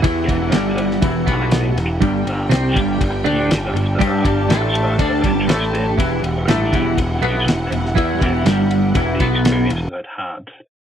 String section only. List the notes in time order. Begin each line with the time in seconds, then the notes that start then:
Already playing: E4 G4 F#5
2.03 D4 G5
4.00 A5
5.98 E4 F#5